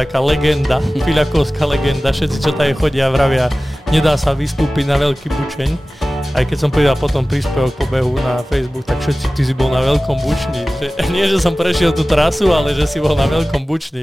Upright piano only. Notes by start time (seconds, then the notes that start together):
0.28 D4 F#4 A4
1.00 D4 F#4 A4
1.72 D4 G4 A#4
2.43 D4 G4 A#4
3.15 D4 F#4 A4
3.86 D4 F#4 A4
4.58 C#4 E4 A4
5.30 C#4 E4 A4
6.01 D4 F#4 A4
6.73 D4 F#4 A4
7.44 D4 G4 A#4
8.16 D4 G4 A#4
8.88 D4 F#4 A4
9.59 D4 F#4 A4
10.31 C#4 E4 A4
11.02 C#4 E4 A4
11.74 D4 F#4 A4
12.45 D4 F#4 A4
13.17 D4 G4 A#4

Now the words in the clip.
taká legenda, filakovská legenda, všetci, čo tady chodia, vravia, nedá sa vystúpiť na Veľký Bučeň aj keď som pridal potom príspevok po behu na Facebook, tak všetci, ty si bol na veľkom bučni. Že, nie, že som prešiel tú trasu, ale že si bol na veľkom bučni.